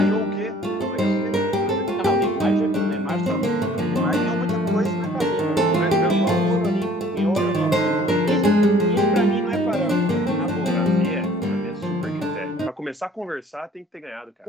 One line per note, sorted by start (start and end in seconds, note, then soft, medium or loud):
0.00 0.61 G3 medium
0.00 0.45 A#3 loud
0.00 0.61 D4 loud
0.63 0.81 A3 medium
0.63 0.82 F4 loud
0.80 0.99 C4 medium
0.80 0.98 A4 medium
0.98 1.75 G3 medium
0.98 1.33 D#4 medium
0.98 1.33 C5 loud
1.34 1.52 D4 medium
1.34 1.52 A#4 loud
1.53 1.70 A#3 medium
1.53 1.68 G4 loud
1.69 1.87 C4 medium
1.69 1.88 A4 medium
1.88 2.05 A3 medium
1.88 2.06 F4 loud
2.04 2.22 A#3 loud
2.04 2.23 G4 loud
2.22 2.40 A3 medium
2.22 2.40 F4 loud
2.40 2.73 G3 medium
2.40 2.74 D#4 loud
2.74 2.91 G3 medium
2.74 2.92 A3 medium
2.74 3.25 D4 loud
2.92 3.10 G3 medium
3.09 3.27 F3 medium
3.26 3.44 D#3 medium
3.26 3.43 C4 loud
3.43 3.61 D3 medium
3.43 3.61 A#3 loud
3.62 3.78 C3 medium
3.62 3.77 A3 loud
3.78 3.96 D3 medium
3.78 4.05 F3 medium
3.78 3.95 A#3 medium
3.96 4.14 D#3 medium
3.96 4.14 C4 loud
4.13 4.84 F3 loud
4.13 4.40 A#3 loud
4.13 5.17 D4 loud
4.49 4.67 A3 loud
4.67 4.85 G3 medium
4.85 5.03 F3 loud
5.04 5.21 D#3 medium
5.20 5.39 D3 medium
5.20 5.55 D4 medium
5.20 5.55 A#4 loud
5.39 5.56 D#3 medium
5.57 6.08 E3 loud
5.57 5.74 C4 loud
5.57 5.74 A4 loud
5.74 5.92 A3 medium
5.74 5.91 F4 loud
5.91 6.09 A#3 loud
5.91 6.10 G4 loud
6.10 6.27 G3 medium
6.10 6.27 E4 loud
6.27 6.55 F3 loud
6.27 6.80 A3 loud
6.27 7.31 F4 loud
6.64 6.82 G3 loud
6.82 6.99 A3 loud
7.01 7.17 A3 loud
7.17 7.35 G3 medium
7.36 7.54 F3 medium
7.36 7.70 F4 loud
7.36 7.71 D5 loud
7.55 7.72 D#3 loud
7.72 7.99 D3 loud
7.72 8.07 D#4 medium
7.72 8.07 C5 loud
8.08 8.35 F3 medium
8.08 8.26 D4 medium
8.08 8.27 A#4 loud
8.27 8.45 C4 loud
8.27 8.43 A4 loud
8.43 8.63 G#3 loud
8.43 8.96 D4 loud
8.43 8.96 G#4 loud
8.63 8.81 G3 loud
8.80 8.98 F3 loud
8.97 9.16 G#3 loud
8.97 9.15 A#3 medium
8.97 9.17 G4 loud
9.16 9.54 G3 medium
9.16 9.52 A#3 loud
9.16 9.53 F4 loud
9.53 9.73 G3 medium
9.53 9.72 D#4 medium
9.73 9.90 D#3 medium
9.73 9.89 C4 loud
9.89 10.09 F3 loud
9.89 10.10 D4 loud
10.09 10.27 D3 medium
10.09 10.28 A#3 loud
10.27 10.47 D#3 medium
10.27 10.56 A3 medium
10.27 10.48 C4 loud
10.48 10.66 F3 medium
10.48 10.65 D4 loud
10.66 11.03 F3 medium
10.66 10.85 A#3 medium
10.66 11.41 C4 loud
10.86 11.05 G3 medium
11.05 11.24 F3 medium
11.24 11.41 A3 medium
11.42 12.17 D3 medium
11.42 11.71 G3 medium
11.42 12.17 A#3 medium
11.82 12.01 F3 medium
12.03 12.21 D#3 medium
12.21 12.50 D3 medium
12.21 12.59 D4 medium
12.59 12.70 C3 medium
12.59 12.70 D#4 medium